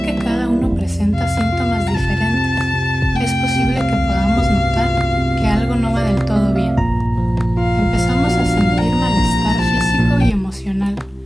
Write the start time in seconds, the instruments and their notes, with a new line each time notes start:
Already playing: tine electric piano C3 E3 G3 A#3 C4 E4 G4 C5, violin E5
0.08 tine electric piano G3
0.30 tine electric piano E4
0.51 tine electric piano A#3
0.71 tine electric piano F2
1.13 tine electric piano C3, violin F5
1.52 tine electric piano F4
1.87 violin A#5
1.93 tine electric piano C3, violin A5
2.34 tine electric piano C4
2.74 tine electric piano C3
3.14 tine electric piano A3, violin G5
3.55 tine electric piano C3
3.76 violin F5
3.96 tine electric piano C2
4.36 tine electric piano C3
4.76 tine electric piano F4
5.17 tine electric piano C3
5.57 tine electric piano C4
5.96 tine electric piano C3 D5
6.36 tine electric piano A3 E5
6.56 tine electric piano F5
6.77 tine electric piano A#1 A#2 A#5
7.18 tine electric piano F3
7.57 tine electric piano F4, violin F5
7.98 tine electric piano F3
8.37 tine electric piano D4
8.77 tine electric piano F3, violin A#5
9.18 tine electric piano A#3
9.58 tine electric piano F3, violin A5
9.99 tine electric piano A#1 A#2
10.20 violin G5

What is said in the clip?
que cada uno presenta síntomas diferentes. Es posible que podamos notar que algo no va del todo bien. Empezamos a sentir malestar físico y emocional,